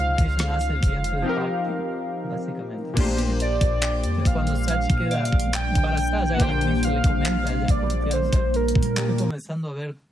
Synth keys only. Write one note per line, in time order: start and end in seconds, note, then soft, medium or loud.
0.00 1.20 C#3 medium
0.00 1.21 G#3 medium
0.00 1.21 D#4 medium
0.00 1.22 F4 medium
0.00 1.23 C5 medium
1.22 2.92 F3 medium
1.22 2.93 C4 medium
1.22 2.94 D#4 medium
1.27 2.94 G4 medium
1.27 2.95 A#4 medium
2.94 6.34 A#2 medium
2.94 6.35 A#3 medium
2.94 6.36 D4 medium
2.99 6.37 G4 medium
2.99 6.38 C5 medium
6.36 8.91 A#2 medium
6.36 8.92 A#3 medium
6.36 8.93 D4 medium
6.42 8.94 G4 medium
6.42 8.95 C5 medium
8.95 9.31 A#2 medium
8.95 9.31 A#3 soft
8.95 9.31 D4 soft
8.95 9.31 G4 soft
8.95 9.31 A#4 medium